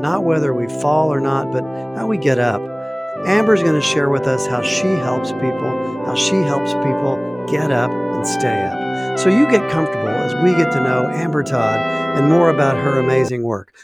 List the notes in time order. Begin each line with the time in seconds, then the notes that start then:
Already playing: G1 D4
0.09 C2 C4 E4 C5
1.12 A4
1.62 G4 C5
2.15 B4
2.64 C5 E5
3.11 G1 G4
3.15 B2 G3 D5
3.63 C5
4.10 B4
4.54 A1 C3 C4 F#4 D5
5.02 C5
5.95 B1 G3 D4 G4 B4
6.89 C5
7.33 G3 D4 G4 B4
8.24 G5
8.70 C2 G3 C4 G4 F#5
9.15 E5
9.60 D5
10.05 D2 F3 B3 B4 F#5
10.51 F5
11.39 E2 G3 C4 G4 E5
12.30 D5
12.73 G3 C4 G4 C5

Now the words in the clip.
Not whether we fall or not, but how we get up. Amber's going to share with us how she helps people, how she helps people get up and stay up. So you get comfortable as we get to know Amber Todd and more about her amazing work.